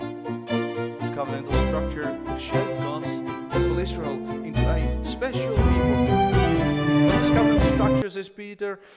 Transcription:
Already playing: D4 F4
0.01 A#2 D4 F4
0.24 A#2 F4 A#4
0.48 A#2 F4 A#4 D5
0.75 A#2 F4 A#4
0.99 A#2 D4 F4
1.25 A#2 F4 A#4
1.50 C2 C3 E4 G4 C5, taiko
2.02 C3 C4 E4
2.26 C3 E4 G4, taiko
2.51 C3 C4 E4 G4 C5
2.75 C3 E4
2.80 G4
3.02 C3 C4 E4
3.26 C3 E4 G4
3.52 C2 C3 A3 F4 A4 C5
4.02 C3 C4 F4
4.28 C3 F4 A4
4.54 B1 B2 D#4 F#4 A4 D#5
4.79 B2 F#4 B4
5.05 B2 D#4 F#4 A4
5.32 B2 C3 C4 F#4 B4 C5
5.57 E1 E2 B2 B3 G4 B4, taiko
5.84 taiko mid
6.07 E1 E3 G3 B3 G4 G5
6.33 E1 F#3 B3 F#4 G4 F#5, taiko
6.44 E3 E4 E5
6.58 E1 D3 G3 D4 E4 D5
6.84 taiko mid
7.09 E1 B3 G4
7.34 E1 G3 E4, taiko mid
7.57 C2 C3 C4 E4 C5, taiko
7.83 taiko mid

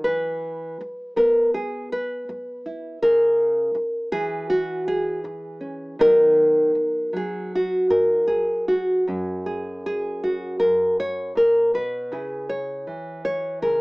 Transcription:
0.04 E3 B4
0.81 muted nylon-string guitar stroke
1.16 B3 A#4
1.54 G#4
1.92 B4
2.29 muted nylon-string guitar stroke
2.66 E4
3.02 C#3 A#4
3.75 muted nylon-string guitar stroke
4.12 E3 G#4
4.50 F#4
4.88 G#4
5.24 muted nylon-string guitar stroke
5.61 C#4
5.99 D#3 F#3 B3 D#4 A#4
6.75 muted nylon-string guitar stroke
7.13 F#3 G#4
7.55 F#4
7.90 D#4 A#4
8.28 G#4, muted nylon-string guitar stroke
8.68 F#4
9.07 F#2 C#4
9.46 G#4
9.86 G#4
10.24 F#4
10.60 F#2 A#4
11.00 C#5
11.35 A#2 A#4
11.74 B2 B4
12.12 C#3 E4 G#4
12.49 C#5
12.87 E3
13.25 C#5
13.62 C#3 A#4

